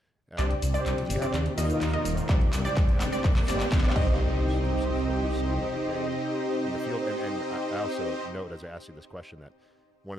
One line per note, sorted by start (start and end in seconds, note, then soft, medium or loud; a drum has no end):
0.38 0.54 C2 loud
0.38 1.33 C3 medium
0.38 0.52 C4 medium
0.38 1.33 C4 medium
0.38 0.52 D4 medium
0.38 1.33 D4 medium
0.38 1.33 G4 medium
0.38 0.52 G4 medium
0.38 0.52 C5 medium
0.38 0.52 D5 medium
0.38 clap soft
0.38 closed hi-hat medium
0.38 riser medium
0.38 shaker soft
0.51 closed hi-hat soft
0.62 0.77 C2 medium
0.62 open hi-hat loud
0.62 shaker medium
0.74 0.95 C4 medium
0.74 0.95 D4 medium
0.74 0.95 G4 medium
0.74 0.95 C5 medium
0.74 0.95 D5 medium
0.74 0.95 D5 loud
0.74 closed hi-hat soft
0.74 shaker soft
0.86 0.94 C2 medium
0.86 clap medium
0.86 closed hi-hat medium
0.86 shaker soft
0.98 closed hi-hat soft
1.10 1.17 G1 medium
1.10 open hi-hat loud
1.10 shaker medium
1.22 1.32 C4 medium
1.22 1.32 D4 medium
1.22 1.32 G4 medium
1.22 1.32 C5 medium
1.22 1.32 D5 medium
1.22 closed hi-hat soft
1.22 shaker soft
1.34 1.49 D#2 medium
1.34 2.28 D#3 medium
1.34 2.28 D#4 medium
1.34 2.28 F4 medium
1.34 2.28 A#4 medium
1.34 clap medium
1.34 closed hi-hat medium
1.34 shaker soft
1.46 closed hi-hat soft
1.57 1.73 D#2 medium
1.57 1.90 A#3 medium
1.57 1.90 D#4 medium
1.57 1.90 F4 medium
1.57 1.90 A#4 medium
1.57 1.90 D#5 medium
1.57 open hi-hat loud
1.57 shaker medium
1.70 closed hi-hat soft
1.70 shaker soft
1.81 1.96 D#2 medium
1.81 clap medium
1.81 closed hi-hat medium
1.81 shaker soft
1.93 2.07 A#3 medium
1.93 2.07 D#4 medium
1.93 2.07 F4 medium
1.93 2.07 A#4 medium
1.93 2.07 D#5 medium
1.93 closed hi-hat soft
2.05 2.20 D#1 medium
2.05 open hi-hat loud
2.05 shaker medium
2.17 closed hi-hat soft
2.17 shaker soft
2.29 2.44 C2 loud
2.29 3.23 C3 medium
2.29 3.94 C4 medium
2.29 2.42 C4 medium
2.29 3.94 D4 medium
2.29 2.42 D4 medium
2.29 3.23 G4 medium
2.29 2.42 G4 medium
2.29 2.42 C5 medium
2.29 2.42 D5 medium
2.29 kick loud
2.29 clap medium
2.29 closed hi-hat medium
2.29 shaker soft
2.41 closed hi-hat soft
2.53 2.68 C2 medium
2.53 clap medium
2.53 open hi-hat loud
2.53 shaker medium
2.65 2.86 C4 medium
2.65 2.86 D4 medium
2.65 2.86 G4 medium
2.65 2.86 C5 medium
2.65 2.86 D5 loud
2.65 closed hi-hat soft
2.65 shaker soft
2.77 2.84 C2 loud
2.77 kick loud
2.77 clap medium
2.77 closed hi-hat medium
2.77 shaker soft
2.89 closed hi-hat soft
3.01 3.08 G1 medium
3.01 clap medium
3.01 open hi-hat loud
3.01 shaker medium
3.12 3.23 C4 medium
3.12 3.23 D4 medium
3.12 3.23 G4 medium
3.12 3.23 C5 medium
3.12 3.23 D5 medium
3.12 closed hi-hat soft
3.12 shaker soft
3.24 3.39 G1 medium
3.24 3.95 G4 medium
3.24 kick loud
3.24 clap medium
3.24 closed hi-hat medium
3.24 shaker soft
3.36 clap medium
3.36 closed hi-hat soft
3.48 3.63 G1 medium
3.48 3.81 C4 medium
3.48 3.81 D4 medium
3.48 3.81 G4 medium
3.48 3.81 C5 medium
3.48 3.81 D5 medium
3.48 clap loud
3.48 open hi-hat loud
3.48 shaker medium
3.60 clap medium
3.60 closed hi-hat soft
3.60 shaker soft
3.72 3.87 G1 medium
3.72 kick loud
3.72 clap loud
3.72 closed hi-hat medium
3.72 shaker soft
3.78 clap medium
3.84 3.95 C4 medium
3.84 3.96 D4 medium
3.84 3.95 G4 medium
3.84 3.95 C5 medium
3.84 3.96 D5 medium
3.84 clap medium
3.84 closed hi-hat soft
3.90 clap medium
3.96 5.58 C2 loud
3.96 8.24 C3 medium
3.96 8.24 C4 medium
3.96 8.24 D#4 medium
3.96 8.24 G4 medium
3.96 8.24 G4 loud
3.96 8.24 C5 medium
3.96 8.24 D#5 loud
3.96 8.24 D#5 medium
3.96 kick loud
3.96 crash medium
3.96 impact medium